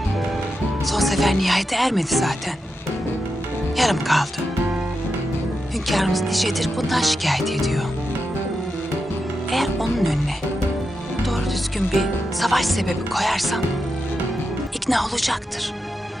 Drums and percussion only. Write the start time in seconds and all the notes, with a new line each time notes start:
0.05 high conga, short guiro
0.24 high conga, high timbale, long guiro
0.43 high conga, high timbale
0.61 high conga, low timbale, short guiro
0.80 high conga, high timbale, short guiro
0.99 high conga, high timbale, long guiro
1.18 high conga, high timbale, long guiro
2.12 high conga, high timbale, long guiro
2.50 high conga, long guiro
2.69 high conga
2.87 high conga, high timbale, short guiro
3.06 high conga, short guiro
3.25 high conga, high timbale, long guiro
3.44 high conga, high timbale
3.63 high conga, short guiro
3.82 high conga, high timbale, short guiro
4.00 high conga, high timbale, long guiro
4.20 high conga
4.38 high conga, high timbale, short guiro
4.57 high conga, low conga, high timbale, short guiro
4.76 high conga, long guiro
4.94 high conga
5.14 high conga, high timbale, low timbale, short guiro
5.33 high conga, short guiro
5.52 high conga, long guiro
5.70 high conga
5.89 high conga, high timbale, short guiro
6.08 high conga, short guiro
6.27 high conga, high timbale, long guiro
6.46 high conga, high timbale
6.65 high conga, short guiro
6.83 high conga, high timbale, short guiro
7.02 high conga, high timbale, long guiro
7.21 high conga
7.40 high conga, high timbale, short guiro
7.59 high conga, low conga, high timbale, short guiro
7.78 high conga, long guiro
7.97 high conga
8.15 high conga, high timbale, low timbale, short guiro
8.34 high conga, short guiro
8.53 high conga, long guiro
8.72 high conga
8.92 high conga, high timbale, short guiro
9.10 high conga, short guiro
9.29 high conga, high timbale, long guiro
9.48 high conga, high timbale
9.67 high conga, low timbale, short guiro
9.86 high conga, high timbale, short guiro
10.05 high conga, high timbale, long guiro
10.24 high conga
10.43 high conga, high timbale, short guiro
10.62 high conga, low conga, high timbale, short guiro
10.80 high conga, low conga, long guiro
11.00 high conga
11.19 high conga, high timbale, short guiro
11.37 high conga, short guiro
11.56 high conga, long guiro
11.76 high conga
11.94 high conga, high timbale, short guiro
12.13 high conga, short guiro
12.32 high conga, high timbale, long guiro
12.50 high conga, high timbale
12.69 high conga, low timbale, short guiro
12.88 high conga, high timbale, short guiro
13.07 high conga, high timbale, long guiro
13.26 high conga
13.44 high conga, high timbale, short guiro
13.63 high conga, low conga, high timbale, short guiro
13.83 high conga, long guiro
14.01 high conga
14.19 high conga, high timbale, low timbale, short guiro
14.38 high conga, short guiro
14.57 high conga, high timbale, long guiro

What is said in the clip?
Son sefer nihayete ermedi zaten. Yarım kaldı. Hünkârımız nicedir bundan şikayet ediyor. Eğer onun önüne doğru düzgün bir savaş sebebi koyarsam ikna olacaktır.